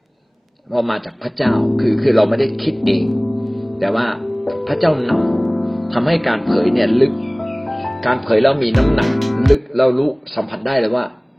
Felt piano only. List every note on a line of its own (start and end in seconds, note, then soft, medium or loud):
1.45 2.74 A2 loud
1.45 2.74 G3 medium
1.45 2.74 B3 medium
1.45 2.75 C4 medium
1.45 2.75 E4 loud
2.83 3.68 A2 medium
2.83 3.68 G3 medium
2.83 3.69 B3 medium
2.83 3.69 C4 medium
2.83 3.69 G4 medium
4.21 4.45 G4 medium
4.47 4.65 B4 medium
4.66 4.90 A4 medium
4.92 5.35 G4 medium
5.10 6.38 G2 loud
5.10 6.38 F3 medium
5.10 6.38 A3 medium
5.10 6.38 B3 medium
5.10 6.39 D4 medium
5.10 6.39 E4 loud
6.46 8.16 G2 medium
6.46 8.17 F3 medium
6.46 8.17 A3 medium
6.46 8.17 B3 medium
6.46 8.18 D4 medium
6.46 8.18 F4 medium
7.39 7.62 E5 medium
7.66 7.84 G5 medium
7.84 8.71 A5 medium
8.75 9.55 A2 loud
8.75 9.55 G3 medium
8.75 9.55 B3 medium
8.75 9.55 C4 medium
8.75 9.55 E4 loud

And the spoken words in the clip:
เพราะมาจากพระเจ้าคือคือเราไม่ได้คิดเองแต่ว่าพระเจ้านำทำให้การเผยเนี่ยลึกการเผยแล้วมีน้ำหนักลึกเรารู้สัมผัสได้เลยว่า